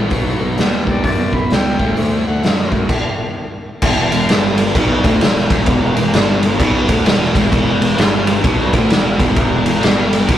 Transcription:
0.00 0.11 G#3 medium
0.00 0.10 B3 medium
0.10 0.36 B1 medium
0.10 1.77 B2 medium
0.10 1.78 F#3 medium
0.10 1.78 B3 medium
0.10 1.79 D#4 medium
0.10 kick loud
0.10 open hi-hat soft
0.41 0.55 B1 medium
0.58 0.83 D#2 medium
0.58 snare loud
0.58 open hi-hat soft
0.87 1.02 D#2 medium
0.87 kick medium
0.91 1.04 D5 medium
1.04 1.43 F#2 medium
1.04 1.39 D5 medium
1.04 kick medium
1.04 open hi-hat medium
1.33 kick medium
1.38 1.51 B5 medium
1.50 1.76 C#2 medium
1.50 1.97 G5 medium
1.50 snare loud
1.50 open hi-hat soft
1.79 1.94 D2 medium
1.79 2.88 D3 medium
1.79 2.88 F#3 medium
1.79 2.89 A3 medium
1.79 2.89 D4 loud
1.79 kick medium
1.97 2.22 D2 medium
1.97 open hi-hat soft
2.27 2.41 D2 medium
2.27 2.72 F#5 loud
2.43 2.69 F#2 medium
2.43 snare loud
2.43 open hi-hat soft
2.72 2.87 F#2 medium
2.72 kick medium
2.89 kick loud
2.89 crash medium
3.82 4.09 E1 medium
3.82 4.10 E2 loud
3.82 kick loud
3.82 crash loud
4.11 4.29 E1 medium
4.11 4.25 E2 medium
4.11 ride medium
4.29 4.72 G1 medium
4.29 4.74 G2 loud
4.29 snare loud
4.29 ride loud
4.58 ride medium
4.75 5.02 B1 medium
4.75 5.03 B2 loud
4.75 kick loud
4.75 ride loud
5.04 5.20 D2 loud
5.04 5.21 D3 loud
5.04 kick loud
5.04 ride medium
5.21 5.49 E1 medium
5.21 5.44 E2 medium
5.21 snare loud
5.21 ride medium
5.37 snare soft
5.50 5.66 E1 medium
5.50 5.67 E2 loud
5.50 kick loud
5.50 ride medium
5.66 5.94 E1 medium
5.66 5.95 E2 loud
5.66 kick loud
5.66 ride loud
5.96 6.13 E1 medium
5.96 6.10 E2 medium
5.96 ride medium
6.13 6.57 G1 medium
6.13 6.59 G2 loud
6.13 snare loud
6.13 ride loud
6.43 ride medium
6.59 6.87 B1 medium
6.59 6.87 B2 loud
6.59 kick loud
6.59 ride loud
6.89 7.05 D2 loud
6.89 7.06 D3 loud
6.89 kick loud
6.89 ride medium
7.06 7.33 E1 medium
7.06 7.30 E2 medium
7.06 snare loud
7.06 ride loud
7.23 snare soft
7.35 7.51 E1 loud
7.35 7.50 E2 loud
7.35 kick loud
7.35 ride medium
7.52 7.79 E1 medium
7.52 7.80 E2 loud
7.52 kick loud
7.52 ride loud
7.80 7.96 E1 medium
7.80 7.94 E2 medium
7.80 ride medium
7.96 8.40 G1 medium
7.96 8.43 G2 loud
7.96 snare loud
7.96 ride medium
8.27 ride medium
8.43 8.71 B1 medium
8.43 8.72 B2 loud
8.43 kick loud
8.43 ride loud
8.73 8.89 D2 loud
8.73 8.89 D3 loud
8.73 kick loud
8.73 ride medium
8.90 9.18 E1 medium
8.90 9.14 E2 medium
8.90 snare loud
8.90 ride medium
9.19 9.36 E1 loud
9.19 9.34 E2 loud
9.19 kick loud
9.19 ride medium
9.35 9.64 E1 medium
9.35 9.64 E2 loud
9.35 kick loud
9.35 ride medium
9.66 9.82 E1 medium
9.66 9.81 E2 medium
9.66 ride medium
9.81 10.26 G1 medium
9.81 10.27 G2 loud
9.81 snare loud
9.81 ride medium
10.13 ride medium
10.27 10.38 B1 medium
10.27 10.38 B2 loud
10.27 kick loud
10.27 ride loud

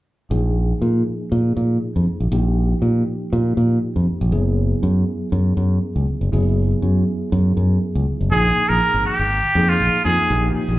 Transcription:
0.30 0.72 A#1 medium
0.30 2.27 F3 soft
0.30 2.28 A#3 soft
0.30 2.28 D#4 soft
0.30 2.28 G#4 soft
0.82 1.02 A#2 medium
1.32 1.52 A#2 medium
1.57 1.77 A#2 medium
1.96 2.05 F2 medium
2.07 muted fingered electric bass stroke soft
2.20 2.30 A#1 medium
2.32 2.73 A#1 medium
2.32 4.28 F3 medium
2.32 4.28 A#3 soft
2.32 4.28 D#4 soft
2.32 4.29 G4 medium
2.82 3.02 A#2 medium
3.33 3.53 A#2 medium
3.57 3.78 A#2 medium
3.96 4.05 F2 medium
4.08 muted fingered electric bass stroke soft
4.21 4.30 A#1 medium
4.32 4.73 F#1 medium
4.32 6.28 F#3 medium
4.32 6.28 B3 soft
4.32 6.28 E4 soft
4.32 6.28 G#4 medium
4.83 5.03 F#2 medium
5.32 5.53 F#2 medium
5.57 5.78 F#2 medium
5.96 6.05 C#2 medium
6.08 muted fingered electric bass stroke soft
6.21 6.30 F#1 medium
6.32 6.73 F#1 medium
6.32 8.28 F#3 medium
6.32 8.28 B3 soft
6.32 8.28 E4 soft
6.32 8.28 G#4 medium
6.82 7.03 F#2 medium
7.32 7.53 F#2 medium
7.57 7.77 F#2 medium
7.95 8.05 C#2 medium
8.07 muted fingered electric bass stroke soft
8.21 8.30 F#1 medium
8.31 8.52 A#1 medium
8.31 9.21 F3 medium
8.31 9.21 A#3 soft
8.31 9.22 D#4 medium
8.31 9.21 G#4 medium
8.31 8.70 G#4 medium
8.57 muted fingered electric bass stroke soft
8.69 8.79 A#1 medium
8.69 9.05 A#4 medium
8.94 9.04 G#1 medium
9.06 9.71 G4 medium
9.19 9.40 G#1 medium
9.44 muted fingered electric bass stroke soft
9.55 9.76 F2 medium
9.55 10.01 F3 medium
9.55 10.01 A#3 medium
9.55 10.01 D#4 medium
9.55 10.01 G#4 medium
9.69 10.04 F4 medium
9.80 9.92 A#1 medium
9.93 muted fingered electric bass stroke soft
10.05 10.17 F2 medium
10.05 10.28 F3 medium
10.05 10.28 A#3 medium
10.05 10.28 D#4 soft
10.05 10.28 F4 medium
10.05 10.51 G#4 medium
10.30 10.51 A#1 medium
10.30 10.78 F3 medium
10.30 10.78 A#3 medium
10.30 10.78 D#4 medium
10.30 10.78 G4 medium
10.55 muted fingered electric bass stroke soft
10.68 10.78 A#1 medium

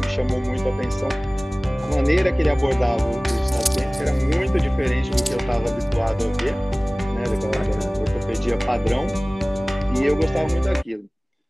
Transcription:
0.00 1.64 G2 medium
0.00 0.56 G3 medium
0.00 1.69 B3 medium
0.00 0.83 D4 medium
0.00 0.29 G4 medium
0.00 5.92 D5 medium
0.00 5.92 D6 medium
0.00 finger snap medium
0.04 shaker soft
0.16 0.49 G1 medium
0.29 1.10 G4 medium
0.29 kick medium
0.29 shaker medium
0.44 shaker soft
0.56 0.74 G1 medium
0.56 2.71 G3 medium
0.56 shaker soft
0.83 0.92 G1 medium
0.83 1.37 D4 medium
0.83 kick loud
0.91 shaker medium
0.98 shaker soft
1.10 1.43 G1 medium
1.10 2.44 G4 medium
1.10 finger snap medium
1.10 shaker soft
1.24 kick medium
1.37 1.94 D4 medium
1.37 shaker medium
1.51 1.60 G1 medium
1.51 shaker soft
1.64 3.77 C3 medium
1.64 kick loud
1.64 shaker soft
1.78 shaker soft
1.81 shaker soft
1.83 shaker soft
1.85 shaker soft
1.88 shaker soft
1.90 2.24 C2 loud
1.90 4.04 C4 medium
1.90 shaker soft
1.92 shaker medium
2.05 shaker soft
2.18 2.98 D4 medium
2.18 finger snap medium
2.18 shaker soft
2.31 2.64 C2 medium
2.44 3.24 G4 medium
2.44 kick medium
2.59 shaker soft
2.71 2.89 C2 medium
2.71 4.84 G3 medium
2.71 finger snap soft
2.71 shaker soft
2.98 3.07 C2 medium
2.98 3.51 D4 medium
2.98 kick medium
2.98 shaker medium
3.12 shaker soft
3.25 3.58 C2 medium
3.25 4.58 G4 medium
3.25 finger snap medium
3.25 shaker soft
3.38 kick soft
3.51 4.31 D4 medium
3.51 shaker medium
3.65 3.74 C2 medium
3.65 shaker soft
3.78 5.92 C3 medium
3.78 kick loud
3.78 shaker soft
3.93 shaker soft
4.05 4.38 C2 medium
4.05 5.98 C4 medium
4.05 shaker medium
4.20 shaker soft
4.31 5.11 D4 medium
4.31 finger snap medium
4.31 shaker soft
4.46 4.78 C2 medium
4.46 shaker soft
4.58 5.38 G4 medium
4.58 finger snap soft
4.58 kick medium
4.58 shaker medium
4.85 5.03 C2 medium
4.85 6.98 G3 medium
4.85 shaker soft
5.11 5.21 C2 medium
5.11 5.64 D4 medium
5.11 kick medium
5.11 shaker medium
5.27 shaker soft
5.38 5.72 G1 medium
5.38 6.72 G4 medium
5.38 finger snap medium
5.38 shaker soft
5.52 kick medium
5.52 shaker soft
5.65 6.45 D4 medium
5.65 shaker medium
5.79 6.12 G1 medium
5.79 shaker soft
5.92 8.05 G2 medium
5.92 10.83 D5 medium
5.92 10.83 D6 medium
5.92 kick loud
5.92 shaker soft
6.07 shaker soft
6.19 6.52 G1 medium
6.19 8.31 B3 medium
6.19 shaker medium
6.34 shaker soft
6.39 finger snap loud
6.45 7.25 D4 medium
6.45 shaker soft
6.59 6.92 G1 loud
6.72 7.52 G4 medium
6.72 kick loud
6.72 shaker medium
6.87 shaker soft
6.99 7.17 G1 medium
6.99 9.13 G3 medium
6.99 finger snap soft
6.99 shaker soft
7.26 7.35 G1 medium
7.26 7.79 D4 medium
7.26 kick medium
7.26 shaker medium
7.41 shaker soft
7.53 7.86 G1 medium
7.53 8.86 G4 medium
7.53 finger snap loud
7.53 shaker soft
7.63 kick medium
7.63 shaker soft
7.72 shaker soft
7.79 8.59 D4 medium
7.79 shaker medium
7.93 8.02 G1 medium
7.93 shaker soft
8.06 10.21 G2 medium
8.06 kick loud
8.06 shaker soft
8.22 shaker soft
8.33 8.66 G1 medium
8.33 10.26 B3 medium
8.33 shaker medium
8.48 shaker soft
8.60 9.40 D4 medium
8.60 finger snap medium
8.60 shaker soft
8.74 9.07 G1 medium
8.87 9.67 G4 medium
8.87 kick loud
8.87 shaker medium
9.08 shaker soft
9.13 9.32 G1 medium
9.13 10.83 G3 medium
9.13 shaker soft
9.40 9.50 G1 medium
9.40 9.94 D4 medium
9.40 kick loud
9.40 shaker medium
9.55 shaker soft
9.67 10.00 G1 medium
9.67 10.83 G4 medium
9.67 finger snap medium
9.67 shaker soft
9.81 kick medium
9.94 10.51 D4 medium
9.94 shaker medium
10.08 10.17 G1 medium
10.08 shaker soft
10.21 10.83 C3 medium
10.21 kick loud
10.21 shaker soft
10.36 shaker soft
10.48 10.81 C2 medium
10.48 10.83 C4 medium
10.48 shaker medium
10.63 shaker soft
10.74 10.83 D4 medium
10.74 finger snap medium
10.74 shaker soft

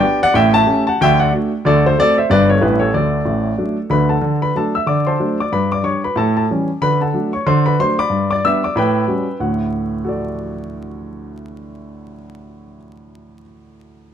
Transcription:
0.00 0.21 B3 medium
0.00 0.22 D4 soft
0.00 0.21 D5 medium
0.00 0.18 G5 loud
0.04 0.22 G4 medium
0.23 0.35 D5 medium
0.23 0.34 F#5 loud
0.34 0.62 A1 medium
0.34 0.62 A2 medium
0.34 0.54 E5 medium
0.34 0.52 G5 loud
0.54 0.85 E5 medium
0.54 0.82 A5 loud
0.67 0.85 A3 medium
0.67 0.85 C#4 medium
0.67 0.85 G4 medium
0.87 1.00 F#5 medium
0.87 0.98 A5 medium
1.01 1.28 D2 medium
1.01 1.28 D3 medium
1.01 1.20 E5 medium
1.01 1.17 G5 loud
1.20 1.33 D5 medium
1.20 1.31 F#5 medium
1.33 1.50 A3 medium
1.33 1.50 D4 soft
1.33 1.51 F#4 medium
1.65 1.92 D2 medium
1.65 1.92 D3 medium
1.65 1.84 A4 medium
1.65 1.82 D5 loud
1.86 1.98 A4 medium
1.86 1.97 C5 medium
1.98 2.16 A3 soft
1.98 2.16 C4 soft
1.98 2.16 F#4 medium
1.98 2.17 A4 medium
1.98 2.15 D5 loud
2.18 2.30 C5 medium
2.18 2.28 E5 medium
2.30 2.57 G1 medium
2.30 2.57 G2 medium
2.30 2.47 G3 soft
2.30 2.47 B3 soft
2.30 2.48 G4 soft
2.30 2.49 B4 medium
2.30 2.46 D5 loud
2.50 2.62 A4 medium
2.50 2.60 C#5 medium
2.61 2.89 A1 medium
2.61 2.89 A2 medium
2.61 2.79 G3 soft
2.61 2.80 A3 soft
2.61 2.80 E4 soft
2.61 2.80 G4 medium
2.61 2.78 B4 medium
2.80 2.93 A4 medium
2.80 2.91 C#5 medium
2.94 3.19 D2 medium
2.94 3.20 D3 medium
2.94 3.87 A4 medium
2.94 3.76 D5 medium
3.25 3.51 A1 medium
3.25 3.51 A2 medium
3.58 3.76 F#3 soft
3.58 3.76 A3 soft
3.58 3.76 D4 soft
3.89 4.16 D2 medium
3.89 4.16 D3 medium
3.89 4.09 B4 medium
3.89 4.07 B5 medium
4.09 4.40 A4 soft
4.09 4.40 F#5 soft
4.09 4.37 A5 medium
4.21 4.49 D3 medium
4.42 4.55 B4 medium
4.42 4.53 B5 medium
4.55 4.73 F#3 soft
4.55 4.73 A3 soft
4.55 4.74 D4 medium
4.55 4.74 A4 medium
4.55 4.72 A5 medium
4.75 4.88 E5 medium
4.75 4.86 E6 medium
4.86 5.14 D3 medium
4.86 5.06 D5 medium
4.86 5.03 D6 medium
5.07 5.37 C5 medium
5.07 5.37 A5 medium
5.07 5.34 C6 medium
5.19 5.37 F#3 soft
5.19 5.38 A3 soft
5.19 5.38 D4 soft
5.40 5.53 D5 medium
5.40 5.51 D6 medium
5.52 5.79 G2 medium
5.52 5.70 B4 medium
5.52 5.68 B5 medium
5.72 5.85 D5 medium
5.72 5.83 D6 medium
5.83 6.01 G3 soft
5.83 6.01 D4 soft
5.83 6.02 C#5 medium
5.83 6.00 C#6 medium
6.04 6.16 B4 soft
6.04 6.15 B5 medium
6.16 6.43 A2 medium
6.16 6.35 A4 medium
6.16 6.33 A5 medium
6.37 6.49 A4 soft
6.37 6.47 A5 medium
6.50 6.68 E3 soft
6.50 6.68 G3 soft
6.50 6.68 C#4 medium
6.82 7.09 D3 medium
6.82 7.00 B4 medium
6.82 6.97 B5 medium
7.01 7.31 A4 soft
7.01 7.31 F#5 soft
7.01 7.28 A5 medium
7.13 7.31 F#3 soft
7.13 7.31 A3 soft
7.13 7.31 D4 soft
7.33 7.46 C#5 medium
7.33 7.44 C#6 medium
7.46 7.73 D3 medium
7.46 7.64 C5 medium
7.46 7.62 C6 medium
7.66 7.78 B4 medium
7.66 7.76 B5 medium
7.79 7.96 F#3 soft
7.79 7.97 A3 soft
7.79 7.97 D4 medium
7.79 7.97 C5 medium
7.79 7.95 C6 medium
7.99 8.28 D5 medium
7.99 8.28 B5 medium
7.99 8.25 D6 loud
8.10 8.37 G2 medium
8.31 8.43 D5 medium
8.31 8.41 D6 medium
8.44 8.62 G3 soft
8.44 8.62 B3 medium
8.44 8.62 D4 medium
8.44 8.62 E5 medium
8.44 8.60 E6 loud
8.64 8.76 D5 soft
8.64 8.74 D6 medium
8.76 9.03 A2 medium
8.76 9.37 B4 medium
8.76 9.37 G5 medium
8.76 9.31 B5 medium
9.08 9.25 G3 soft
9.08 9.25 C#4 soft
9.08 9.25 F#4 soft
9.40 12.75 D2 medium
9.40 12.76 A2 medium
9.40 12.76 F#5 medium
10.05 13.40 F#4 soft
10.05 13.42 A4 soft
10.09 13.44 D5 soft

